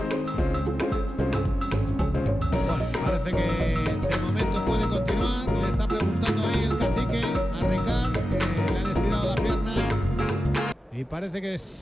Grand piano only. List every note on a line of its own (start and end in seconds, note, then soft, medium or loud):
0.00 0.13 G#3 medium
0.00 0.13 C4 medium
0.00 0.14 D#4 medium
0.00 0.14 C5 medium
0.38 0.55 G#3 medium
0.38 0.55 C#4 medium
0.38 0.55 F4 medium
0.38 0.55 C5 loud
0.80 0.94 G#3 medium
0.80 0.94 C#4 medium
0.80 0.94 F4 medium
0.80 0.94 C5 medium
1.19 1.36 G#3 medium
1.19 1.36 C#4 medium
1.19 1.36 F4 medium
1.19 1.36 C5 medium
2.14 2.28 G#3 medium
2.14 2.28 C#4 medium
2.14 2.28 F4 medium
2.14 2.28 C5 medium
2.52 2.69 F#3 medium
2.52 2.70 C#4 medium
2.52 2.70 D#4 medium
2.52 2.70 A#4 loud
2.95 3.08 F#3 medium
2.95 3.08 C#4 medium
2.95 3.08 D#4 medium
2.95 3.08 A#4 medium
3.33 3.50 F#3 medium
3.33 3.50 C#4 medium
3.33 3.50 D#4 medium
3.33 3.50 A#4 medium
4.40 4.65 F#3 medium
4.40 4.65 C#4 medium
4.40 4.65 D#4 medium
4.40 4.65 A#4 medium
4.66 4.84 G#3 medium
4.66 4.84 C#4 medium
4.66 4.84 F4 medium
4.66 4.84 A#4 loud
5.09 5.22 G#3 medium
5.09 5.23 C#4 medium
5.09 5.23 F4 medium
5.09 5.23 A#4 medium
5.47 5.64 G#3 medium
5.47 5.64 C#4 medium
5.47 5.64 F4 medium
5.47 5.65 A#4 medium
6.43 6.56 G#3 medium
6.43 6.56 C#4 medium
6.43 6.57 F4 medium
6.43 6.57 A#4 medium
6.81 6.98 F#3 medium
6.81 6.98 C#4 medium
6.81 6.98 D#4 medium
6.81 6.99 A#4 loud
7.24 7.37 F#3 medium
7.24 7.37 C#4 medium
7.24 7.37 D#4 medium
7.24 7.37 A#4 medium
7.61 7.79 F#3 medium
7.61 7.79 C#4 medium
7.61 7.79 D#4 medium
7.61 7.79 A#4 medium
8.57 8.71 F#3 medium
8.57 8.71 C#4 medium
8.57 8.71 D#4 medium
8.57 8.71 A#4 medium
8.95 9.12 G#3 medium
8.95 9.13 C#4 medium
8.95 9.13 F4 medium
8.95 9.13 A#4 loud
9.38 9.51 G#3 medium
9.38 9.51 C#4 medium
9.38 9.51 F4 medium
9.38 9.51 A#4 medium
9.76 9.93 G#3 medium
9.76 9.93 C#4 medium
9.76 9.93 F4 medium
9.76 9.93 A#4 medium